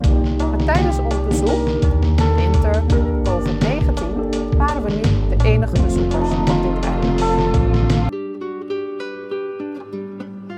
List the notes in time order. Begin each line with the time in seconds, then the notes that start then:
Already playing: F4
0.02 C2 A#3 D5, kick, closed hi-hat, tabla na
0.06 D#4 G4
0.24 snare, tabla na
0.39 D#4, closed hi-hat, tabla na
0.60 snare, tabla na
0.75 G4, snare, closed hi-hat, tabla na
0.96 tabla na
1.11 closed hi-hat, tabla na
1.31 A#3 D4 D#4 G4, snare, tabla na
1.47 A#4, open hi-hat, tabla na
1.67 snare, tabla na
1.82 D#2, kick, closed hi-hat, tabla na
2.03 snare, tabla na
2.18 A4, snare, closed hi-hat, tabla na
2.38 snare, tabla na
2.54 kick, closed hi-hat, tabla na
2.74 closed hi-hat, tabla na
2.88 A#3 D4, kick, closed hi-hat, tabla na
2.92 G4 A#4
3.09 tabla na
3.26 G1 D5, closed hi-hat, tabla na, tabla ge
3.45 snare, tabla na
3.61 snare, closed hi-hat, tabla na
3.81 kick, tabla na
3.97 closed hi-hat, tabla na
4.16 A#3 D4 G4 A4, tabla na
4.33 closed hi-hat, tabla na
4.52 kick, tabla na
4.68 closed hi-hat, tabla na
4.88 snare, tabla na
5.04 G1, snare, closed hi-hat, tabla na
5.24 tabla na
5.40 A#1, closed hi-hat, tabla na
5.59 tabla na
5.73 F1 C3 F3 A3 F4, kick, closed hi-hat, tabla na
5.78 C4 F4
5.95 snare, tabla na
6.11 D#4, closed hi-hat, tabla na
6.21 D4
6.29 D#4, snare, tabla na
6.47 F4, snare, closed hi-hat, tabla na
6.68 tabla na
6.83 closed hi-hat, tabla na
7.02 F3 A3 C4 F4, snare, tabla na
7.18 A4, open hi-hat, tabla na
7.38 snare, tabla na
7.54 A1, kick, closed hi-hat, tabla na
7.74 snare, tabla na
7.90 snare, closed hi-hat, tabla na